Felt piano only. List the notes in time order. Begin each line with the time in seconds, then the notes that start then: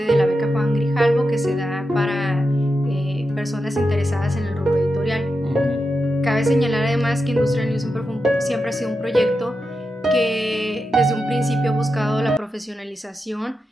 Already playing: G#4
0.09 A#4
1.00 A#4
1.44 F#4
1.90 F4
3.76 G#4
4.66 A#4
5.56 C#5
6.46 A#4
7.36 B4
8.25 C#5
9.15 B4
10.04 D#5
10.94 F#5
12.28 D#5